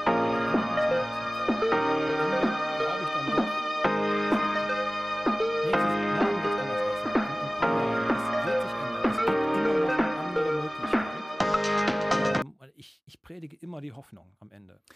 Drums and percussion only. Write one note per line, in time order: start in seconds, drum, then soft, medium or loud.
0.54 snare loud
1.48 snare loud
2.43 snare loud
3.27 snare soft
3.37 snare loud
4.32 snare medium
5.26 snare loud
6.21 snare loud
6.45 cabasa medium
6.92 cabasa medium
7.05 snare soft
7.05 cabasa soft
7.15 snare loud
7.15 cabasa soft
7.39 cabasa medium
7.86 cabasa medium
8.00 cabasa soft
8.10 snare loud
8.48 cabasa soft
8.57 cabasa soft
8.81 cabasa medium
8.95 cabasa soft
9.04 snare loud
9.04 cabasa soft
9.28 cabasa medium
9.42 cabasa soft
9.52 cabasa soft
9.76 cabasa medium
9.89 cabasa soft
9.99 snare loud
9.99 cabasa soft
10.23 cabasa medium
10.37 cabasa soft
10.47 cabasa soft
10.70 cabasa medium
10.83 snare soft
10.83 cabasa soft
10.93 snare loud
10.93 cabasa soft
11.17 cabasa medium
11.31 cabasa soft
11.40 kick loud
11.40 closed hi-hat medium
11.40 crash medium
11.40 cabasa soft
11.54 closed hi-hat soft
11.54 high woodblock medium
11.64 closed hi-hat medium
11.64 open hi-hat loud
11.64 cabasa medium
11.78 closed hi-hat soft
11.78 cabasa soft
11.88 kick loud
11.88 snare loud
11.88 closed hi-hat medium
11.88 cabasa soft
12.01 closed hi-hat soft
12.11 closed hi-hat medium
12.11 open hi-hat loud
12.11 cabasa medium
12.25 closed hi-hat soft
12.25 cabasa soft
12.35 kick loud
12.35 closed hi-hat medium
12.35 cabasa soft